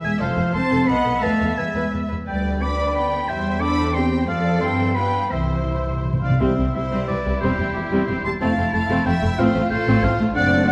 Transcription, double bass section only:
0.04 0.11 E1 soft
0.20 0.27 F1 medium
0.37 0.43 F1 soft
0.54 0.60 F1 soft
0.70 0.77 F1 medium
0.87 0.94 B1 soft
1.04 1.11 B1 soft
1.22 1.29 E2 medium
1.40 1.47 E2 soft
1.57 1.64 E2 soft
1.75 1.82 E2 medium
1.93 1.99 E2 soft
2.10 2.17 E2 soft
2.28 3.25 D2 soft
3.29 4.28 E2 medium
4.28 4.61 F2 medium
4.62 5.32 G2 medium
5.33 6.23 C2 medium
6.41 6.48 C2 medium
6.58 6.65 C2 soft
6.75 6.81 C2 soft
6.93 6.99 C2 medium
7.09 7.15 C2 soft
7.25 7.31 C2 soft
7.42 7.49 E1 medium
7.59 7.65 E1 soft
7.75 7.82 E1 soft
7.92 7.98 E1 medium
8.09 8.15 E1 soft
8.24 8.31 E1 soft
8.40 8.47 F1 medium
8.56 8.63 F1 soft
8.73 8.80 F1 soft
8.89 8.96 F1 medium
9.06 9.12 F1 medium
9.22 9.28 F1 soft
9.38 9.45 A1 medium
9.55 9.61 A1 medium
9.71 9.77 A1 medium
9.87 9.93 A1 medium
10.02 10.09 A1 medium
10.19 10.26 A1 medium
10.35 10.71 F#1 medium

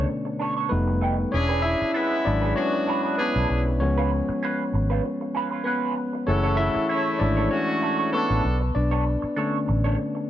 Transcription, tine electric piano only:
0.00 0.67 B2 soft
0.00 0.73 D3 soft
0.00 0.71 A3 soft
0.00 0.72 B3 medium
0.00 0.72 C#4 soft
0.00 0.72 D4 medium
0.00 0.69 B4 medium
0.00 0.67 C#5 soft
0.00 0.72 D5 medium
0.69 1.29 G3 medium
0.69 1.30 A3 soft
0.69 1.29 B3 medium
0.69 1.30 D#4 medium
0.69 1.34 B4 medium
1.32 1.62 C#4 medium
1.32 1.64 C#5 medium
1.62 2.22 E4 medium
1.62 2.21 E5 loud
2.25 3.15 F#3 medium
2.25 3.15 G#3 soft
2.25 2.55 D4 medium
2.25 2.57 D5 medium
2.56 3.15 C#4 medium
2.56 3.20 C#5 medium
3.18 3.77 B3 medium
3.18 3.82 B4 medium
3.80 4.69 F3 medium
3.80 4.69 G#3 soft
3.80 4.70 B3 medium
3.80 4.39 C#4 medium
3.80 4.38 C#5 medium
5.64 6.24 B3 medium
5.64 6.29 B4 medium
6.27 7.16 E3 medium
6.27 7.17 A3 medium
6.27 6.57 C#4 medium
6.27 7.17 G#4 soft
6.27 6.59 C#5 medium
6.57 7.17 E4 medium
6.57 7.21 E5 loud
7.19 7.48 E3 soft
7.19 7.48 G#3 soft
7.19 7.48 A3 medium
7.19 7.49 D4 medium
7.19 7.52 D5 medium
7.51 8.10 C#4 medium
7.51 8.15 C#5 medium
8.13 8.72 B3 medium
8.13 8.77 B4 medium
8.75 9.33 D4 medium
8.75 9.33 D5 medium
9.36 9.79 D3 medium
9.36 9.79 A3 soft
9.36 9.79 C#4 medium

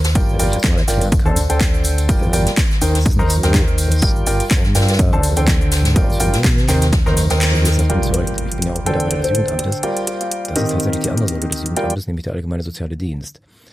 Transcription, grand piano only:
0.15 0.37 G3 medium
0.15 0.37 F4 medium
0.15 0.37 A#4 medium
0.15 0.37 D5 medium
0.15 0.37 G5 medium
0.39 0.54 G3 medium
0.39 0.54 F4 medium
0.39 0.54 A#4 medium
0.39 0.54 D5 medium
0.39 0.54 G5 medium
0.88 1.03 F4 medium
0.88 1.03 A#4 medium
0.88 1.03 D5 medium
0.88 1.03 G5 medium
1.25 1.38 D3 loud
1.25 1.38 D4 medium
1.25 1.38 A4 medium
1.25 1.38 C5 medium
1.25 1.38 A5 loud
1.50 2.06 D3 medium
1.50 2.06 D4 medium
1.50 2.06 A4 medium
1.50 2.06 C5 medium
1.50 2.06 G5 medium
2.09 2.30 G3 medium
2.09 2.30 F4 medium
2.09 2.30 A#4 medium
2.09 2.30 D5 medium
2.09 2.30 G5 medium
2.33 2.48 G3 medium
2.33 2.48 F4 medium
2.33 2.48 A#4 medium
2.33 2.48 D5 medium
2.33 2.48 G5 medium
2.81 2.96 D#3 medium
2.81 2.96 D#4 medium
2.81 2.96 A#4 medium
2.81 2.96 C5 medium
2.81 2.96 G5 medium
3.19 3.31 D#3 medium
3.19 3.31 D#4 medium
3.19 3.31 A#4 medium
3.19 3.31 C5 medium
3.19 3.31 A#5 loud
3.43 4.00 D#3 medium
3.43 4.00 D#4 medium
3.43 4.00 A#4 medium
3.43 4.00 C5 medium
3.43 4.00 G5 medium
4.02 4.24 G3 medium
4.02 4.24 F4 medium
4.02 4.24 A#4 medium
4.02 4.24 D5 medium
4.02 4.24 G5 medium
4.27 4.41 G3 medium
4.27 4.41 F4 medium
4.27 4.41 A#4 medium
4.27 4.41 D5 medium
4.27 4.41 G5 medium
4.75 4.90 F4 medium
4.75 4.90 A#4 medium
4.75 4.90 D5 medium
4.75 4.90 G5 medium
5.13 5.25 D3 loud
5.13 5.25 D4 medium
5.13 5.25 A4 medium
5.13 5.25 C5 medium
5.13 5.25 A5 loud
5.37 5.93 D3 medium
5.37 5.93 D4 medium
5.37 5.93 A4 medium
5.37 5.93 C5 medium
5.37 5.93 G5 medium
5.96 6.18 G3 medium
5.96 6.18 F4 medium
5.96 6.18 A#4 medium
5.96 6.18 D5 medium
5.96 6.18 G5 medium
6.20 6.35 G3 medium
6.20 6.35 F4 medium
6.20 6.35 A#4 medium
6.20 6.35 D5 medium
6.20 6.35 G5 medium
6.68 6.83 D#3 medium
6.68 6.83 D#4 medium
6.68 6.83 A#4 medium
6.68 6.83 C5 medium
6.68 6.83 G5 medium
7.06 7.18 D#3 medium
7.06 7.18 D#4 medium
7.06 7.18 A#4 medium
7.06 7.18 C5 medium
7.06 7.18 A#5 loud
7.30 7.87 D#3 medium
7.30 7.87 D#4 medium
7.30 7.87 A#4 medium
7.30 7.87 C5 medium
7.30 7.87 G5 medium
7.89 8.84 G3 medium
7.89 8.84 F4 medium
7.89 8.84 A#4 medium
7.89 8.84 D5 medium
7.89 8.84 G5 medium
8.86 9.80 D3 medium
8.86 9.80 D4 medium
8.86 9.80 A4 medium
8.86 9.80 C5 medium
8.86 9.80 G5 medium
9.83 10.53 G3 medium
9.83 10.53 F4 medium
9.83 10.53 A#4 medium
9.83 10.53 D5 medium
9.83 10.53 G5 medium
10.56 11.74 D#3 medium
10.56 11.74 C4 medium
10.56 11.74 G4 medium
10.56 11.74 A#4 medium
10.56 11.74 D#5 medium
11.76 11.96 G3 medium
11.76 11.96 F4 medium
11.76 11.96 A#4 medium
11.76 11.96 D5 medium
11.76 11.96 G5 medium

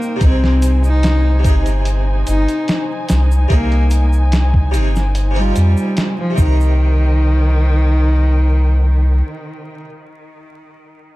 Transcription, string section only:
0.00 0.18 D#4 medium
0.00 0.17 A#4 medium
0.00 6.34 C5 medium
0.00 0.17 G5 medium
0.21 6.34 D#4 medium
0.21 6.34 G#5 medium
6.38 9.82 D#4 medium
6.38 9.82 A#4 medium
6.38 9.82 C5 medium
6.38 9.82 G5 medium

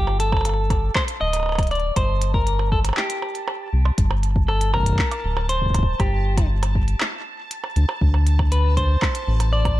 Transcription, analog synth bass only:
0.00 0.90 G1 loud
1.21 1.91 D1 medium
1.96 2.92 G1 loud
3.73 3.91 C2 medium
3.98 4.93 G1 loud
5.24 5.94 D1 medium
6.00 6.95 G1 loud
7.76 7.85 D2 medium
8.01 8.97 D2 loud
9.27 9.79 A1 medium

